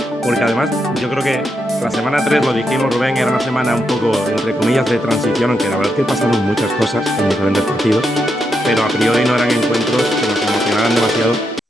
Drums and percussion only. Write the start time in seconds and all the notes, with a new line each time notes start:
0.23 open hi-hat
0.36 closed hi-hat
0.47 kick, snare, closed hi-hat
0.72 open hi-hat
0.85 closed hi-hat
0.96 kick, snare, closed hi-hat
1.21 open hi-hat
1.33 closed hi-hat
1.45 kick, snare, closed hi-hat
1.69 open hi-hat
1.82 closed hi-hat
1.94 kick, snare, closed hi-hat
2.18 open hi-hat
2.31 closed hi-hat
2.43 kick, snare, closed hi-hat
2.67 open hi-hat
2.80 closed hi-hat
2.91 kick, snare, closed hi-hat
3.16 open hi-hat
3.28 closed hi-hat
3.40 kick, snare, closed hi-hat
3.65 open hi-hat
3.77 closed hi-hat
3.89 kick, snare, closed hi-hat
4.13 snare, open hi-hat
4.26 closed hi-hat
4.38 kick, snare, closed hi-hat
4.62 snare, open hi-hat
4.75 closed hi-hat
4.86 kick, snare, closed hi-hat
5.11 snare, open hi-hat
5.24 closed hi-hat
5.35 kick, snare, closed hi-hat
5.60 snare, open hi-hat
5.72 closed hi-hat
5.84 kick, snare, closed hi-hat
6.08 snare, open hi-hat
6.21 closed hi-hat
6.33 kick, snare, closed hi-hat
6.57 snare, open hi-hat
6.70 closed hi-hat
6.82 kick, snare, closed hi-hat
7.06 snare, open hi-hat
7.19 closed hi-hat
7.30 kick, snare, closed hi-hat
7.55 snare, open hi-hat
7.68 closed hi-hat
7.79 kick, snare, closed hi-hat
7.92 snare
8.04 snare, open hi-hat
8.16 snare, closed hi-hat
8.28 kick, snare, closed hi-hat
8.41 snare
8.52 snare, open hi-hat
8.65 snare, closed hi-hat
8.77 kick, snare, closed hi-hat
8.89 snare
9.01 snare, open hi-hat
9.14 snare, closed hi-hat
9.25 kick, snare, closed hi-hat
9.38 snare
9.50 snare, open hi-hat
9.63 snare, closed hi-hat
9.74 kick, snare, closed hi-hat
9.81 snare
9.87 kick, snare
9.93 snare
9.99 snare, open hi-hat
10.05 snare
10.11 snare, closed hi-hat
10.17 snare
10.23 kick, snare, closed hi-hat
10.29 snare
10.36 snare
10.42 snare
10.48 snare, open hi-hat
10.54 snare
10.60 snare, closed hi-hat
10.66 snare
10.72 kick, snare, closed hi-hat
10.78 snare
10.85 snare
10.90 snare
10.96 snare, open hi-hat
11.03 snare
11.09 snare, closed hi-hat
11.15 snare
11.21 snare
11.33 snare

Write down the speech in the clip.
porque además yo creo que la semana 3, lo dijimos, Rubén, era una semana un poco, entre comillas, de transición, aunque la verdad es que pasaron muchas cosas en diferentes partidos, pero a priori no eran encuentros que nos emocionaran demasiados.